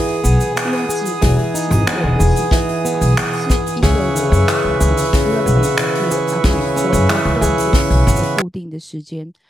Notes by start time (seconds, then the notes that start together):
Already playing: E3 B3 D#4 G#4 D#6
0.08 open hi-hat
0.24 B1 B3, shaker
0.40 open hi-hat, shaker
0.56 B3, finger snap, open hi-hat, shaker
0.73 open hi-hat
0.89 G#4, shaker
1.05 open hi-hat, shaker
1.22 E1 E3 G#4, kick, open hi-hat, shaker
1.39 open hi-hat
1.54 D#4, shaker
1.70 G#1, open hi-hat, shaker
1.87 B3, finger snap, open hi-hat, shaker
2.03 E1
2.19 E1 G#4, shaker
2.36 open hi-hat, shaker
2.51 E3, kick, open hi-hat, shaker
2.69 open hi-hat
2.85 B3, shaker
3.01 B1, open hi-hat, shaker
3.17 B3, finger snap, open hi-hat, shaker
3.33 open hi-hat
3.50 G#4, kick, shaker
3.66 open hi-hat, shaker
3.83 C#2 C#3 G#4 B4 E5 C#6, kick, open hi-hat, shaker
4.00 open hi-hat
4.15 C#4, shaker
4.32 F#2, open hi-hat, shaker
4.48 E3, finger snap, open hi-hat, shaker
4.64 C#2
4.80 C#2 G#4, shaker
4.97 open hi-hat, shaker
5.05 open hi-hat
5.13 C#3, kick, open hi-hat, shaker
5.22 open hi-hat
5.30 open hi-hat
5.46 B1 B3, shaker
5.62 open hi-hat, shaker
5.78 E3, finger snap, open hi-hat, shaker
5.95 open hi-hat
6.11 G#4, shaker
6.27 open hi-hat, shaker
6.44 C#2 C#3 G#4, kick, open hi-hat, shaker
6.61 open hi-hat
6.63 open hi-hat
6.65 open hi-hat
6.67 open hi-hat
6.70 open hi-hat
6.72 open hi-hat
6.75 C#4, open hi-hat, shaker
6.93 F#2, open hi-hat, shaker
7.09 E3, finger snap, open hi-hat, shaker
7.25 C#2, open hi-hat
7.41 C#2 G#4, shaker
7.58 open hi-hat, shaker
7.73 C#3, kick, open hi-hat, shaker
7.90 B1, open hi-hat
8.07 G#1 B3, kick, shaker
8.16 shaker
8.23 open hi-hat
8.38 finger snap